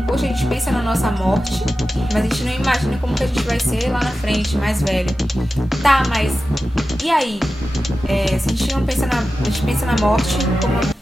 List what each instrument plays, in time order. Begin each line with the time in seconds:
Already playing: wobble bass B1, synth texture F#5
0.09 high bongo
0.30 high conga
0.51 high bongo
0.73 high conga
0.95 low conga
1.04 high conga
1.36 high bongo, high conga, low conga
1.46 wobble bass B1, closed hi-hat
1.68 closed hi-hat
1.79 closed hi-hat
1.89 wobble bass B1, closed hi-hat
2.11 closed hi-hat
2.32 snare, closed hi-hat
2.64 closed hi-hat
2.74 wobble bass C#2, closed hi-hat
3.17 wobble bass B1, closed hi-hat
3.38 snare, closed hi-hat
3.49 closed hi-hat
3.59 wobble bass B1, closed hi-hat
3.81 closed hi-hat
4.02 snare, closed hi-hat
4.34 closed hi-hat
4.44 wobble bass C#2, closed hi-hat
4.87 wobble bass B1, closed hi-hat
5.08 closed hi-hat
5.19 closed hi-hat
5.29 wobble bass B1, closed hi-hat
5.51 closed hi-hat
5.72 snare, closed hi-hat
6.05 closed hi-hat
6.14 wobble bass C#2, closed hi-hat
6.57 wobble bass B1, closed hi-hat
6.78 snare, closed hi-hat
6.89 closed hi-hat
7.00 closed hi-hat
7.21 closed hi-hat
7.42 wobble bass B1, snare, closed hi-hat
7.75 closed hi-hat
7.85 closed hi-hat
8.06 wobble bass B1
8.27 wobble bass B1, closed hi-hat, riser
8.49 closed hi-hat
8.60 closed hi-hat
8.70 wobble bass B1, closed hi-hat
8.91 closed hi-hat
9.12 snare, closed hi-hat
9.45 closed hi-hat
9.55 wobble bass C#2, closed hi-hat
9.98 wobble bass B1, closed hi-hat
10.19 snare, closed hi-hat
10.30 closed hi-hat
10.40 wobble bass B1, closed hi-hat
10.62 closed hi-hat
10.83 snare, closed hi-hat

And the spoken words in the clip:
poxa, a gente pensa na nossa morte, mas a gente não imagina como que a gente vai ser lá na frente, mais velho. Tá, mas e aí? É, se a gente não pensa na. A gente pensa na morte, como